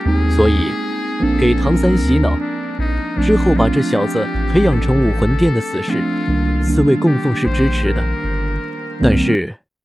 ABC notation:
X:1
M:4/4
L:1/16
Q:"Swing 16ths" 1/4=77
K:Bb
V:1 name="Muted trumpet"
_A6 =A2 B4 D2 E2 | D2 F2 G4 A6 F2- | F2 z2 G2 c2 B6 z2 |]
V:2 name="Synth keys"
[_A,B,CE]6 [F,B,CD]6 z4 | [F,A,CD]2 [F,A,CD]6 z6 [F,A,CD]2 | [E,G,B,D]2 [E,G,B,D]6 z6 [E,G,B,C]2 |]
V:3 name="Analog synth bass" clef=bass
E,,3 z3 B,,,4 D,,2 z2 B,,, z | B,,,3 z3 A,,,6 z4 | C,,3 z3 B,,,4 G,,,2 z2 C,, z |]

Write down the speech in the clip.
所以给唐三洗脑之后，把这小子培养成武魂殿的死士。四位供奉是支持的，但是